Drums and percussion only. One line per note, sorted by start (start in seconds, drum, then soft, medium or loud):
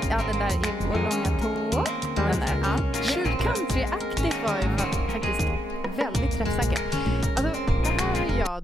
0.02 kick loud
0.02 closed hi-hat medium
0.02 cabasa soft
0.19 muted conga medium
0.19 cabasa soft
0.33 closed hi-hat soft
0.33 muted conga soft
0.49 kick medium
0.49 closed hi-hat soft
0.49 cabasa medium
0.64 finger snap medium
0.64 closed hi-hat medium
0.64 cabasa soft
0.81 cabasa soft
1.11 closed hi-hat soft
1.11 cabasa medium
1.25 kick loud
1.25 closed hi-hat medium
1.25 cabasa medium
1.41 muted conga soft
1.41 high conga medium
1.41 cabasa soft
1.56 muted conga medium
1.72 closed hi-hat soft
1.72 high conga medium
1.72 cabasa medium
1.86 finger snap medium
1.86 closed hi-hat medium
1.86 cabasa medium
2.02 closed hi-hat medium
2.02 low conga medium
2.02 cabasa soft
2.16 closed hi-hat soft
2.16 high conga medium
2.33 kick medium
2.33 closed hi-hat soft
2.33 low conga medium
2.33 cabasa medium
2.47 closed hi-hat medium
2.47 cabasa medium
2.64 muted conga medium
2.64 cabasa soft
2.78 kick loud
2.78 closed hi-hat soft
2.94 closed hi-hat soft
2.94 cabasa medium
3.08 finger snap medium
3.08 closed hi-hat medium
3.08 cabasa soft
3.26 cabasa soft
3.55 closed hi-hat soft
3.55 muted conga medium
3.55 cabasa medium
3.70 kick loud
3.70 closed hi-hat medium
3.70 cabasa medium
3.87 muted conga soft
3.87 high conga medium
3.87 cabasa soft
4.00 closed hi-hat soft
4.00 muted conga medium
4.16 finger snap soft
4.16 closed hi-hat soft
4.16 muted conga soft
4.16 high conga medium
4.16 cabasa medium
4.31 finger snap loud
4.31 closed hi-hat medium
4.31 cabasa soft
4.47 closed hi-hat soft
4.47 low conga medium
4.47 cabasa soft
4.61 closed hi-hat soft
4.61 high conga medium
4.78 closed hi-hat soft
4.78 low conga medium
4.78 cabasa medium
4.92 kick loud
4.92 closed hi-hat medium
4.92 cabasa medium
5.09 muted conga medium
5.09 cabasa soft
5.23 kick medium
5.23 closed hi-hat soft
5.23 muted conga soft
5.39 kick medium
5.39 closed hi-hat soft
5.39 cabasa medium
5.84 cross-stick medium
6.01 cross-stick medium
6.14 kick loud
6.14 closed hi-hat medium
6.14 high conga medium
6.14 cabasa medium
6.31 closed hi-hat soft
6.31 cabasa soft
6.62 cabasa medium
6.76 finger snap loud
6.76 closed hi-hat medium
6.76 cabasa medium
6.92 closed hi-hat soft
6.92 low conga medium
6.92 cabasa soft
7.06 muted conga medium
7.06 high conga medium
7.23 kick loud
7.23 closed hi-hat soft
7.23 low conga medium
7.23 cabasa medium
7.37 closed hi-hat medium
7.37 cabasa medium
7.54 cabasa soft
7.67 kick loud
7.67 muted conga medium
7.85 cabasa medium
7.99 finger snap loud
7.99 closed hi-hat medium
7.99 cabasa medium
8.15 closed hi-hat soft
8.15 cabasa soft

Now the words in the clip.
ja den där i vår långa tå. den där, ja. Countryaktigt var ju Ja. fa- faktiskt väldigt träffsäkert. Alltså det här har jag